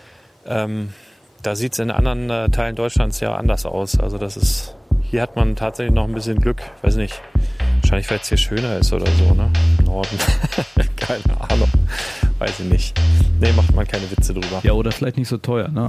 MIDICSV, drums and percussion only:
0, 0, Header, 1, 2, 480
1, 0, Start_track
1, 0, Tempo, 487805
1, 1954, Time_signature, 4, 2, 24, 8
1, 14735, End_track
2, 0, Start_track
2, 0, Title_t, "Drums"
2, 1954, Note_on_c, 9, 36, 112
2, 2052, Note_off_c, 9, 36, 0
2, 2194, Note_on_c, 9, 46, 78
2, 2292, Note_off_c, 9, 46, 0
2, 2434, Note_on_c, 9, 36, 100
2, 2532, Note_off_c, 9, 36, 0
2, 2674, Note_on_c, 9, 46, 69
2, 2772, Note_off_c, 9, 46, 0
2, 2914, Note_on_c, 9, 36, 112
2, 3013, Note_off_c, 9, 36, 0
2, 3154, Note_on_c, 9, 46, 77
2, 3253, Note_off_c, 9, 46, 0
2, 3280, Note_on_c, 9, 46, 31
2, 3378, Note_off_c, 9, 46, 0
2, 3394, Note_on_c, 9, 36, 99
2, 3493, Note_off_c, 9, 36, 0
2, 3634, Note_on_c, 9, 46, 67
2, 3733, Note_off_c, 9, 46, 0
2, 3874, Note_on_c, 9, 36, 111
2, 3973, Note_off_c, 9, 36, 0
2, 4114, Note_on_c, 9, 46, 79
2, 4212, Note_off_c, 9, 46, 0
2, 4354, Note_on_c, 9, 36, 105
2, 4453, Note_off_c, 9, 36, 0
2, 4594, Note_on_c, 9, 46, 75
2, 4693, Note_off_c, 9, 46, 0
2, 4834, Note_on_c, 9, 36, 111
2, 4932, Note_off_c, 9, 36, 0
2, 5075, Note_on_c, 9, 46, 80
2, 5173, Note_off_c, 9, 46, 0
2, 5201, Note_on_c, 9, 46, 33
2, 5299, Note_off_c, 9, 46, 0
2, 5314, Note_on_c, 9, 36, 99
2, 5413, Note_off_c, 9, 36, 0
2, 5554, Note_on_c, 9, 46, 72
2, 5653, Note_off_c, 9, 46, 0
2, 5794, Note_on_c, 9, 36, 116
2, 5892, Note_off_c, 9, 36, 0
2, 6034, Note_on_c, 9, 46, 78
2, 6132, Note_off_c, 9, 46, 0
2, 6274, Note_on_c, 9, 36, 106
2, 6373, Note_off_c, 9, 36, 0
2, 6515, Note_on_c, 9, 46, 72
2, 6613, Note_off_c, 9, 46, 0
2, 6754, Note_on_c, 9, 36, 114
2, 6853, Note_off_c, 9, 36, 0
2, 6995, Note_on_c, 9, 46, 78
2, 7093, Note_off_c, 9, 46, 0
2, 7121, Note_on_c, 9, 46, 33
2, 7220, Note_off_c, 9, 46, 0
2, 7234, Note_on_c, 9, 36, 107
2, 7333, Note_off_c, 9, 36, 0
2, 7475, Note_on_c, 9, 46, 75
2, 7573, Note_off_c, 9, 46, 0
2, 7714, Note_on_c, 9, 36, 117
2, 7813, Note_off_c, 9, 36, 0
2, 7954, Note_on_c, 9, 46, 86
2, 8053, Note_off_c, 9, 46, 0
2, 8194, Note_on_c, 9, 36, 107
2, 8292, Note_off_c, 9, 36, 0
2, 8434, Note_on_c, 9, 46, 70
2, 8532, Note_off_c, 9, 46, 0
2, 8674, Note_on_c, 9, 36, 118
2, 8772, Note_off_c, 9, 36, 0
2, 8914, Note_on_c, 9, 46, 81
2, 9013, Note_off_c, 9, 46, 0
2, 9040, Note_on_c, 9, 46, 32
2, 9139, Note_off_c, 9, 46, 0
2, 9154, Note_on_c, 9, 36, 103
2, 9252, Note_off_c, 9, 36, 0
2, 9393, Note_on_c, 9, 46, 73
2, 9492, Note_off_c, 9, 46, 0
2, 9634, Note_on_c, 9, 36, 112
2, 9732, Note_off_c, 9, 36, 0
2, 9874, Note_on_c, 9, 46, 81
2, 9973, Note_off_c, 9, 46, 0
2, 10114, Note_on_c, 9, 36, 103
2, 10212, Note_off_c, 9, 36, 0
2, 10354, Note_on_c, 9, 46, 82
2, 10453, Note_off_c, 9, 46, 0
2, 10594, Note_on_c, 9, 36, 110
2, 10693, Note_off_c, 9, 36, 0
2, 10834, Note_on_c, 9, 46, 79
2, 10932, Note_off_c, 9, 46, 0
2, 11074, Note_on_c, 9, 36, 99
2, 11173, Note_off_c, 9, 36, 0
2, 11314, Note_on_c, 9, 46, 83
2, 11413, Note_off_c, 9, 46, 0
2, 11554, Note_on_c, 9, 36, 120
2, 11653, Note_off_c, 9, 36, 0
2, 11794, Note_on_c, 9, 46, 81
2, 11892, Note_off_c, 9, 46, 0
2, 12034, Note_on_c, 9, 36, 105
2, 12133, Note_off_c, 9, 36, 0
2, 12274, Note_on_c, 9, 46, 89
2, 12373, Note_off_c, 9, 46, 0
2, 12514, Note_on_c, 9, 36, 122
2, 12613, Note_off_c, 9, 36, 0
2, 12755, Note_on_c, 9, 46, 83
2, 12853, Note_off_c, 9, 46, 0
2, 12994, Note_on_c, 9, 36, 106
2, 13093, Note_off_c, 9, 36, 0
2, 13235, Note_on_c, 9, 46, 84
2, 13333, Note_off_c, 9, 46, 0
2, 13474, Note_on_c, 9, 36, 119
2, 13573, Note_off_c, 9, 36, 0
2, 13714, Note_on_c, 9, 46, 83
2, 13812, Note_off_c, 9, 46, 0
2, 13954, Note_on_c, 9, 36, 112
2, 14053, Note_off_c, 9, 36, 0
2, 14194, Note_on_c, 9, 46, 89
2, 14292, Note_off_c, 9, 46, 0
2, 14434, Note_on_c, 9, 36, 120
2, 14533, Note_off_c, 9, 36, 0
2, 14674, Note_on_c, 9, 46, 83
2, 14735, Note_off_c, 9, 46, 0
2, 14735, End_track
0, 0, End_of_file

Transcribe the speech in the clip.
Ähm, da sieht es in anderen äh, Teilen Deutschlands ja anders aus. Also das ist, hier hat man tatsächlich noch ein bisschen Glück. Weiß nicht, wahrscheinlich weil es hier schöner ist oder so, ne? Norden. keine Ahnung. Weiß ich nicht. Nee, macht man keine Witze drüber. Ja, oder vielleicht nicht so teuer, ne?